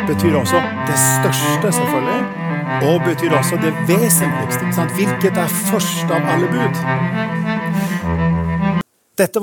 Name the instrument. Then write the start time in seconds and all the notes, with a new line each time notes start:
cello
0.01 G3
0.14 G2
0.32 F3
0.47 C4
0.63 A3
0.78 C3
1.41 D3
1.55 E3
1.72 B3
1.87 D4
2.02 B3
2.18 G3
2.35 E3
2.50 D3
2.67 C3
2.83 E3
2.99 C3
3.15 E3
3.28 C3
3.44 F3
3.58 A3
3.72 E3
3.87 F3
4.02 E3
4.17 D3
4.32 C3
4.47 B2
4.63 F3
4.77 B2
4.91 F3
5.05 B2
5.20 F3
5.34 A3
5.50 F3
5.64 G3
5.79 F3
5.95 E3
6.10 D3
6.25 C3
6.41 E3
6.57 C3
6.72 E3
6.85 C3
7.00 F3
7.14 A3
7.29 E3
7.44 A3
7.59 E3
7.73 G3
7.89 F3
8.03 E2
8.18 E3
8.33 E2
8.47 E3
8.60 G3
8.75 F3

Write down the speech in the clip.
betyr også det største, selvfølgelig, og betyr også det vesentligste. Hvilket er først av alle bud? Dette